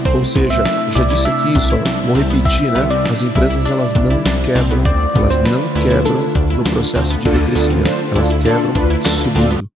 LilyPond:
<<
  \new Staff \with { instrumentName = "Soft synth lead" } { \time 4/4 \key d \dorian \tempo 4 = 100 c''8. e''8. d''8 e''4. r8 | e''8. d''8. e''8 d''4. r8 | d''8. c''16 b'4 a'4. r8 | r1 | }
  \new Staff \with { instrumentName = "Analog polysynth" } { \time 4/4 \key d \dorian r1 | r1 | r1 | <d' f' a'>8 <d' f' a'>8 <d' f' c''>8 <d' f' a'>8 <d' f' a'>8 <d' f' b'>8 <d' f' a'>8 <d' f' a'>8 | }
  \new Staff \with { instrumentName = "Synth pluck" } { \time 4/4 \key d \dorian c'8 b16 c'16 d'8 e'16 e'16 d'8 d'16 e'16 d'8 c'16 b16 | c'8 b16 c'16 d'8 e'16 e'16 d'8 d'16 e'16 d'8 c'16 b16 | c'8 b16 c'16 d'8 e'16 e'16 d'8 d'16 e'16 d'8 c'16 b16 | d'8 b16 c'16 d'8 e'16 e'16 d'8 d'16 e'16 d'8 c'16 b16 | }
  \new Staff \with { instrumentName = "String machine" } { \time 4/4 \key d \dorian << { <c e'>1~ | <c e'>1 | <d f'>1 | <d f'>1 | } \\ { a2.~ a8 g8~ | g1 | a1 | a1 | } >> }
  \new Staff \with { instrumentName = "Analog synth bass" } { \clef bass \time 4/4 \key d \dorian c,8 c,8. r16 c,8. r16 c,8 c,8 c,8~ | c,8 c,8. r16 c,8. r16 c,8 c,8 c,8 | d,8 d,8. r16 d,8. r16 d,8 d,8 d,8 | d,8 d,8. r16 d,8. r16 d,8 d,8 d,8 | }
  \new DrumStaff \with { instrumentName = "Drums" } \drummode { \time 4/4 <hh bd>8 <hh bd>16 hh16 <hh sn>8 hh16 hh16 hh8 <hh bd>16 hh16 <hh sn>8 hho16 hh16 | <hh bd>8 hh16 hh16 <hh sn>8 <hh bd>16 hh16 hh8 <hh bd>16 hh16 <hh sn>8 hho16 hh16 | <hh bd>8 <hh bd>16 hh16 <hh sn>8 hho16 hh16 hh8 <hh bd>16 hh16 <hh sn>8 hho16 hh16 | <cymc hh bd>8 hh16 hh16 <hh sn>8 hh16 hh16 hh8 <hh bd>16 hh16 <hc hh sn>8 hho16 hh16 | }
>>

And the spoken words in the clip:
Ou seja, já disse aqui, só vou repetir, né? As empresas elas não quebram, elas não quebram no processo de decrescimento, elas quebram subindo.